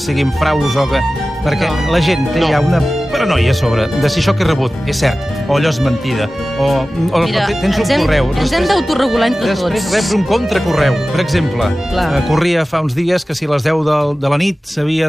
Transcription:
0.03 F2 F3 G#3 D4 F4 A#4
0.10 G5
0.32 D#2 D#3 G3 C4 G4 A#4
0.36 A#5
0.59 D2 D#3 G3 C4 G4 A#4
0.63 D6
0.78 C6
0.86 C2 D#3 G3 C4 G4 A#4 A#5
1.14 A#1 D#3 G3 C4 G4 A#4
1.18 G5
1.41 G#1 D#3 G#3 B3 D#4 A#4
1.45 G#5
1.69 B1 D#3 G#3 B3 D#4 A#4 B5
1.88 A#5
1.96 G#1 D#3 G#3 B3 D#4 A#4 G#5
2.24 A#1 D#3 G#3 B3 D#4 A#4
2.28 D#5
2.52 C2 F3 C4 D#4 A4 G5
2.79 D2 F3 C4 D#4 A4 F5
3.07 D#2 F3 C4 D#4 A4 D#5
3.25 D#5
3.34 F2 F3 C4 D#4 A4
3.53 D5
3.62 A#2 F3 F4
3.66 G#3 D4 A#4
3.90 G2 F3 G#3 D4 F4 A#4
4.18 G#2 F3 G#3 D4 F4 A#4
4.44 A#2 F3 G#3 D4 F4 A#4
4.71 C2 C3 G3 A#3 D#4 G4
5.01 C3 G3 A#3 D#4 G4 F5
5.19 D5
5.27 G2 C3 G3 A#3 D#4 G4 D#5
5.46 G4
5.56 C3 G3 A#3 D#4 G4 A#4
5.74 D5
5.81 D#2 D#3 A#3 C#4 G4 A#4
5.85 C#5
5.99 C5
6.10 D#3 A#3 C#4 G4 A#4
6.29 C#5
6.36 A#1 D#3 A#3 C#4 G4 A#4
6.67 D#3 A#3 C#4 G4 A#4
6.92 G#1 G#3 C4 F4 G#4
7.20 C2 G#3 C4 F4 G#4
7.48 A#1 G#3 C4 F4 G#4 F5
7.66 E5
7.74 G#1 G#3 C4 F4 G#4 D#5
7.94 D5
8.03 G1 C3 F3 C4 D4 G4 C5
8.21 F4
8.32 C3 F3 C4 D4 G4 G#4
8.48 C5
8.58 D2 C3 F3 C4 G4 D5
8.62 D4
8.76 A#4
8.87 C3 F3 C4 D4 G4 C5
9.03 D5
9.13 D#2 D#3 G3 A#3 D4 G4 D#5
9.31 D5
9.41 D#3 G3 A#3 D4 G4 C5
9.58 B4
9.68 A#1 D#3 G3 A#3 D4 G4 A#4
9.87 D4
9.97 D#3 G3 A#3 D4 F4 G4
10.13 A#4
10.22 D#2 D#3 C4 C5
10.26 G3 G4 A#4
10.41 D#5
10.50 D#3 G3 C4 A#4 F5
10.54 G4
10.67 D5
10.78 C3 D#3 G3 C4 G4 A#4 D#5
10.96 D5
11.07 D#3 G3 C4 G4 A#4 C5
11.24 A#4
11.33 G2 D3 F3 B3 D4 G4 B4
11.60 F2 D3 F3 B3 D4 G4
11.77 F5
11.87 D#2 D3 F3 B3 D4 G4
12.05 G5
12.15 D2 D3 F3 B3 D4 G4 G#5

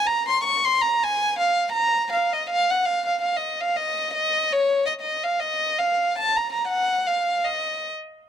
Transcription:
0.07 A#5
0.28 C6
0.44 C#6
0.65 C6
0.81 A#5
1.03 G#5
1.39 F5
1.72 A#5
2.12 F5
2.33 D#5
2.50 F5
2.71 F#5
2.86 F5
3.06 F5
3.22 F5
3.37 D#5
3.61 F5
3.76 D#5
4.14 D#5
4.52 C#5
4.86 D#5
5.01 D#5
5.24 F5
5.40 D#5
5.79 F5
6.19 A5
6.36 A#5
6.52 A#5
6.68 F#5
7.07 F5
7.45 D#5

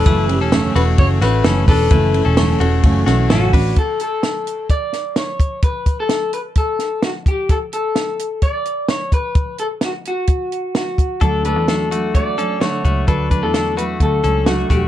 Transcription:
Already playing: A4 D6
0.06 F#1 F#2 C#3 E3 A3 C#4 E4 B4 E6, kick, hi-hat pedal, ride
0.29 E3 A3 C#4 G4, ride
0.40 E1 C#4 A4
0.52 F#2 C#3 E3 A3 C#4, snare, ride
0.75 E1 E3 A3 C#4 F#4 B4, ride
0.98 F#1 C#3 E3 A3 C#4 C#5, kick, ride
1.21 A1 E3 A3 C#4 F#4 B4, snare, ride
1.44 F#1 F#2 C#3 E3 A3 C#4 A4, snare, ride
1.67 E1 E3 A3 C#4 D4 A4 B4, kick, open hi-hat, ride
1.90 F#1 F#2 C#3 E3 A3 C#4 E4 B4, kick, hi-hat pedal, ride
2.14 E3 A3 C#4, ride
2.25 E1 C#4 A4
2.37 F#2 C#3 E3 A3 C#4 C#6, snare, ride
2.60 E1 E3 A3 C#4 F#4, ride
2.83 F#1 C#3 E3 A3 C#4, kick, ride
3.06 B1 E3 A3 C#4 F#4, snare, ride
3.30 A1 F#2 C#3 E3 A3 C#4 F#4 A4, snare, ride
3.53 A1 E3 A3 C#4 D4 B4, kick, open hi-hat, ride
3.76 A4, kick, closed hi-hat
3.99 A4, closed hi-hat
4.23 snare, closed hi-hat
4.47 closed hi-hat
4.69 D5, kick, closed hi-hat
4.93 snare, closed hi-hat
5.16 C#5, snare, closed hi-hat
5.40 kick, closed hi-hat
5.62 B4, kick, closed hi-hat
5.86 kick, closed hi-hat
6.00 A4
6.09 snare, closed hi-hat
6.33 B4, closed hi-hat
6.55 A4, kick, closed hi-hat
6.79 snare, closed hi-hat
7.02 F#4, snare, closed hi-hat
7.26 G4, kick, closed hi-hat
7.49 A4, kick, closed hi-hat
7.73 A4, closed hi-hat
7.96 snare, closed hi-hat
8.19 closed hi-hat
8.42 D5, kick, closed hi-hat
8.65 closed hi-hat
8.88 C#5, snare, closed hi-hat
9.12 B4, kick, closed hi-hat
9.35 kick, closed hi-hat
9.58 A4, closed hi-hat
9.81 F#4, snare, closed hi-hat
10.05 F#4, closed hi-hat
10.27 kick, closed hi-hat
10.52 closed hi-hat
10.75 F#4, snare, closed hi-hat
10.98 kick, closed hi-hat
11.21 D2 D3 F#3 A3 D4 A4, kick, closed hi-hat
11.44 F#3 A3 D4 A4 B4, closed hi-hat
11.56 E2
11.68 D3 F#3 A3 D4 A4, snare, closed hi-hat
11.91 F#3 A3 D4 F#4, closed hi-hat
12.14 D3 F#3 A3 D4 D5, kick, closed hi-hat
12.38 F#3 A3 C#4 D4 A4, closed hi-hat
12.60 D3 F#3 A3 D4 F#4 C#5, snare, closed hi-hat
12.84 C#2 F#3 A3 D4 F#4, kick, closed hi-hat
13.07 D2 D3 F#3 A3 D4 A4 B4, kick, closed hi-hat
13.30 F#3 A3 D4 B4, kick, closed hi-hat
13.43 E2 A4
13.54 D3 F#3 A3 D4 A4, snare, closed hi-hat
13.76 F#3 A3 D4 F#4 B4, closed hi-hat
14.00 D2 D3 F#3 A3 D4 A4, kick, closed hi-hat
14.23 C#2 F#3 A3 C#4 D4 A4, closed hi-hat
14.46 D3 F#3 A3 D4 F#4, snare, closed hi-hat
14.70 E1 F#3 A3 D4 F#4 G4, kick, closed hi-hat

